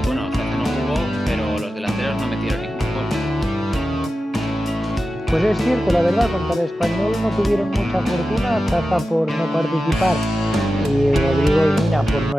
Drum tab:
CC |----------------|----------------|----------------|----------------|
RD |----------------|----------------|----------------|----------------|
HH |x-x-x-x-x-x-x-x-|x-x-x-x-x-x-x-x-|x-x-x-x-x-x-x-x-|x-x-x-x-x-x-----|
SD |----o--o----o---|----o-------o--o|----o--o----o--o|----o-----------|
BD |o-o---o-o-------|o-o---o-o-------|o-o---o-o-------|o-o---o-o-------|

CC |x---------------|
RD |--x-x-x-x-x-x-x-|
HH |----------------|
SD |----o-------o---|
BD |o-------o-o---o-|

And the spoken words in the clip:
bueno, Zaza no jugó, pero los delanteros no metieron ningún gol. Pues es cierto, la verdad, contra el español no tuvieron mucha fortuna, Zaza por no participar y Rodrigo y Mina por no